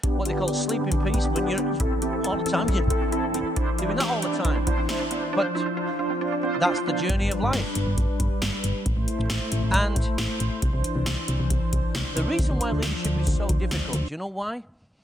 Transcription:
0.03 D3 B3 D4 G4, kick, closed hi-hat
0.25 B3 D4 F4 G4, closed hi-hat
0.36 G4
0.47 B3 D4 G4, closed hi-hat
0.69 B3 D4 G4, closed hi-hat
0.81 C4
0.92 B3 D4 G4, kick, closed hi-hat
1.03 D4
1.14 B3 D4 G4, kick, closed hi-hat
1.25 D4
1.36 B3 D4 F4 G4, closed hi-hat
1.47 D4
1.58 B3 D4 G4, closed hi-hat
1.80 E3 C4 E4 A4, kick, closed hi-hat
2.02 C4 E4 G4 A4, closed hi-hat
2.13 A4
2.24 C4 E4 A4, closed hi-hat
2.46 C4 E4 A4, closed hi-hat
2.57 D4
2.68 C4 E4 A4, kick, closed hi-hat
2.79 E4
2.90 C4 E4 A4, kick, closed hi-hat
3.01 D4
3.12 C4 E4 A4, closed hi-hat
3.23 D4
3.34 C4 E4 A4, closed hi-hat
3.56 D4 E4 C5, kick, closed hi-hat
3.78 D4 E4 F4 D5, closed hi-hat
3.90 G4
4.00 D4 E4 G4 C5, snare, closed hi-hat
4.22 D4 E4 G4 D5, closed hi-hat
4.34 C4
4.45 D4 E4 C5, kick, closed hi-hat
4.56 D4
4.67 B3 D4 E4 C5, kick, closed hi-hat
4.78 C4
4.89 D4 E4 C5, snare, closed hi-hat
5.00 D4
5.11 B3 D4 E4 C5, closed hi-hat
5.33 F3 D4 F4 C5
5.55 D4 E4 F4 C5
5.66 F4
5.77 D4 F4 C5
5.99 D4 F4 C5
6.10 C4
6.21 D4 F4 C5
6.32 D4
6.43 C4 D4 F4 C5
6.54 E4
6.65 D4 F4 C5
6.76 D4
6.87 B3 D4 F4 C5
7.09 G1 G3 D4 B4, kick, closed hi-hat
7.20 G1
7.31 closed hi-hat
7.43 G1
7.53 G1, snare, closed hi-hat
7.75 G1, closed hi-hat
7.87 G1
7.98 G1, kick, closed hi-hat
8.20 G1, kick, closed hi-hat
8.42 G1, snare, closed hi-hat
8.64 G1, closed hi-hat
8.86 A1 A3 E4 C5, kick, closed hi-hat
8.97 A1
9.08 closed hi-hat
9.19 A1
9.30 A1, snare, closed hi-hat
9.52 A1, closed hi-hat
9.63 A1
9.74 A1, kick, closed hi-hat
9.96 A1, kick, closed hi-hat
10.18 A1, snare, closed hi-hat
10.40 A1, closed hi-hat
10.62 C2 E3 D4, kick, closed hi-hat
10.73 C2
10.84 closed hi-hat
10.95 C2
11.06 C2, snare, closed hi-hat
11.28 C2, closed hi-hat
11.39 C2
11.50 C2, kick, closed hi-hat
11.73 C2, kick, closed hi-hat
11.95 C2, snare, closed hi-hat
12.17 C2, closed hi-hat
12.39 D2 F3, kick, closed hi-hat
12.50 D2
12.61 closed hi-hat
12.72 D2
12.83 D2, snare, closed hi-hat
13.05 D2, closed hi-hat
13.16 D2
13.27 D2, kick, closed hi-hat
13.49 D2, kick, closed hi-hat
13.71 D2, snare, closed hi-hat
13.93 D2, closed hi-hat

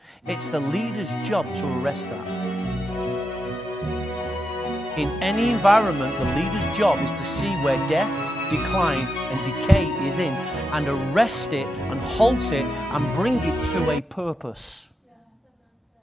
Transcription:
0.26 B2 D#4 F#4 F#5
0.45 B3 D#4 D#5
0.65 B2 D#4 F#4 F#5
0.85 B3 D#4 D#5
1.04 B2 D#4 F#4 F#5
1.23 B3 D#4 D#5
1.44 F#2 G3 G4 F#5
1.63 A#3 F#4 E5
1.84 F#2 G3 G4 F#5
2.04 A#3 F#4 E5
2.23 F#2 G3 G4 E5 F#5
2.45 A#3 F#4 E5
2.57 G5
2.64 B1 B2 F#5
2.85 F#3 F#4 B4 D#5
2.96 E5
3.06 B2
3.25 F#3 F#4 B4 D#5
3.45 B2 D#5
3.64 F#3 F#4 B4 D#5
3.83 D#2 F#3 F#4 B4 D#5 F#5
4.04 F#3 F#4 B4 D#5
4.25 D#2 B5
4.43 F#3 F#4 B4 D#5
4.64 D#2 F#5
4.84 F#3 F#4 B4 D#5
4.95 A#5
5.03 C#2 G#5
5.24 E3 C#4 G#4 E5
5.32 F#5
5.44 C#2
5.63 E3 C#4 G#4 E5
5.82 C#2 E5
6.02 E3 C#4 G#4 E5
6.20 E1 E2 E3 C#4 E4 E5 G#5
6.41 E3 C#4 E4 E5
6.60 E2 C#6
6.80 E3 C#4 E4 E5
7.00 E2
7.19 E3 C#4 E4 E5
7.37 C#2 C#3 A#5
7.58 E3 C#4 E4 E5
7.77 C#3
7.97 E3 C#4 E4 E5 C#6
8.16 C#3 E6
8.36 E3 C#4 E4 E5
8.54 B1 B2 F#3 D#4 F#4 D#5 D#6
8.75 F#3 D#4 F#4 D#5
8.95 B2
9.14 F#3 D#4 F#4 D#5 C#6
9.33 B2 B5
9.54 F#3 D#4 F#4 D#5
9.73 C#2 C#3 A#5
9.93 F#3 E4 F#4 C#5
10.13 C#3 G#5
10.33 F#3 E4 F#4 C#5
10.44 F#5
10.53 D#2 D#3 F#3 D#4 F#4 B4 D#5
10.73 F#3 D#4 F#4 B4
10.93 F#1 F#2 C#5
11.15 F#3 C#4 F#4 B4
11.35 B2
11.55 G#2 F#3 C#4 F#4 B4
11.75 F#1 F#2 F#3 C#4 E4 F#4 A#4
11.96 E2 F#3 C#4 F#4 A#4
12.09 G4
12.17 B1 B2 B3 F#4
12.38 D#5
12.47 E4
12.56 B1 B2 G#3
12.78 D#5
12.95 B1 B2 F#3 D#4
13.18 D#5
13.36 D#2 D#4 F#4 D#5
13.57 A#4 D#5
13.76 D#2 B3 B4

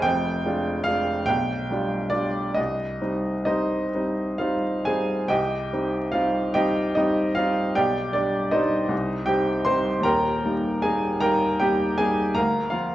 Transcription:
0.02 F1 F2 G5
0.45 G#3 D4 F4
0.84 G#3 D4 F4 F5
1.26 B1 G5
1.71 G3 D4 F4
2.10 G3 D4 F4 D5
2.54 C2 D#5
3.01 G3 C4 D#4
3.45 G3 C4 D#4 C5 D#5
3.95 G3 C4 D#4
4.38 G3 C4 D#4 F4 F5
4.85 G3 C4 D#4 G#4 G#5
5.28 C2 G4 D#5 G5
5.73 G3 C4 D#4
6.12 G3 C4 D#4 F4 F5
6.54 G3 C4 D#4 G4 D#5 G5
6.95 G3 C4 D#4 D#5
7.35 G3 C4 D#4 F4 F5
7.75 B1 G4 D5 G5
8.13 G3 D4 D5
8.51 G3 D4 D#4 C5 D#5
8.88 C2
9.26 G3 C4 D#4 G4 G5
9.65 G3 C4 D#4 C5 C6
10.00 D#2 A#5
10.04 D#1 A#4 G5
10.45 G3 A#3 D#4
10.82 G3 A#3 D#4 G#4 G#5
11.20 G3 A#3 D#4 A#4 G5 A#5
11.60 G3 A#3 D#4 G4 G5
11.98 G3 A#3 D#4 G#4 G#5
12.35 D2 A#4 F5 A#5
12.70 F3 A#3 F4 F5

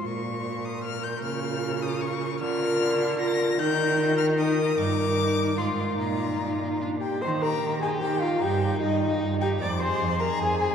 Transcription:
Already playing: F4
0.05 A#2 A#4 C#6
0.65 D#6
0.84 F6
1.03 G6
1.23 C#3 F4 F6
1.82 D#6
2.01 C#6
2.40 D3 F4 A#4 F6
3.19 F4 A#4 A#6
3.59 D#3 D#4 A#4 G6
4.18 F6
4.37 D#4 A#4 D#6
4.77 G2 D#4 A#4 D6
5.57 G#2 D#4 F4 C6
5.98 A#2 D#4 F4 A#5
6.81 D4 F4
7.01 G4 G5
7.21 D#3 C5 C6
7.42 G4 A#4 A#5
7.62 D#3
7.82 G4 G#4 G#5
8.02 D#3 G4 G5
8.21 F4 G4 F5
8.42 G2 D#4 G4 G5
8.63 D#4
8.82 G2 D#4 D#5
9.02 D#4
9.21 G2
9.41 D#4 G4 G5
9.60 F2 D5 D6
9.80 G#4 C5 C6
10.01 F2
10.20 G#4 A#4 A#5
10.40 F2 G#4 G#5
10.60 G#4

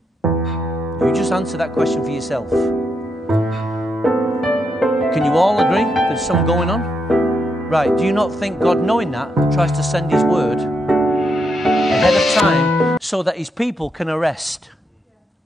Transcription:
0.24 E2
1.01 B3 E4 G4
1.77 B3 E4 G4
2.52 B3 E4 G4
3.29 A2
4.04 B3 C4 A4
4.43 D5
4.82 B3 C4 A4 C5
5.01 E5
5.21 F#5
5.58 B3 C4 A4 G5
5.76 A5
5.96 G5
6.33 E2
7.10 B3 E4 G4
7.85 B3 E4 G4
8.61 B3 E4 G4
9.37 D2
10.12 A3 D4 F#4
10.88 A3 D4 F#4, reverse cymbal
11.65 A3 D4 F#4 F#5
11.90 E5
12.02 C5
12.16 D5
12.40 E3 B4
12.80 B3

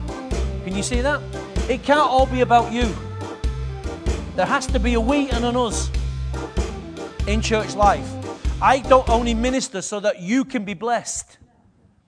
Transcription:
0.08 D4 E4 G4 C5, snare, ride
0.14 C4
0.31 C2, kick, snare, ride
0.36 G3
0.71 C2 D4 E4 G4 A#4, snare, ride
0.94 C2, kick, snare, ride
1.33 D4 E4 G4 C5, snare, ride
1.56 E2, kick, snare, ride
1.95 D4 E4 G4 A#4, snare, ride
2.19 C2 C5, kick, snare, ride
2.41 G#4 A4
2.57 D4 E4 G4 A#4, snare, ride
2.81 G2, kick, snare, ride
3.21 D4 E4 G4 A#4, snare, ride
3.44 C2, kick, ride
3.69 G4
3.83 E2 D4 E4 G4 A#4, snare, ride
3.92 E4
4.06 E2, kick, snare, ride
4.12 D4
4.35 C4
4.45 D4 E4 G4 C5, snare, ride
4.68 A#1, kick, ride
5.08 D4 E4 G4 A#4, snare, ride
5.31 C2, kick, snare, ride
5.70 C2 D4 E4 G4 A#4, snare, ride
5.94 C2, kick, snare, ride
6.33 D4 E4 G4 G#4 A#4, snare, ride
6.40 A4
6.56 E2, kick, snare, ride
6.61 G4
6.82 E4
6.96 D4 E4 G4 G#4 A#4, snare, ride
7.03 A4
7.19 C2 G4, kick, ride
7.44 E4
7.58 D4 E4 G4 A4, snare, ride
7.65 C4
7.83 G2, kick, snare, ride
8.22 D4 E4 G4 A#4, snare, ride
8.45 F1, kick, snare, ride
8.84 A1 C4 D#4 G4 A4, snare, ride
9.06 A1 C#4, kick, snare, ride
9.11 D4
9.46 C4 D#4 G4 A4, snare, ride

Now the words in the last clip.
Can you see that? It can't all be about you. There has to be a we and an us in church life. I don't only minister so that you can be blessed.